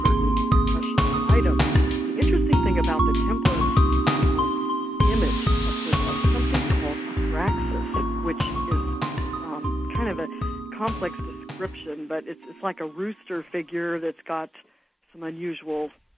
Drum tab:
HH |x-x-xxx-x-x-x-x-|x-x-x-x-xxx-----|----------------|----------------|
CP |------x---x-----|------x---x-----|------x---x-----|------x---x-----|
SD |------o---or----|------o---o-----|------o---or----|------o---or----|
BD |o--o--o-o--o----|o-----o-o--o----|o--o--o-o--o----|o-----o-o--o----|

HH |----------------|----------------|
CP |------x---x-----|------x---x-----|
SD |------o---or----|------o---o-o---|
BD |o--o--o-o--o----|----------------|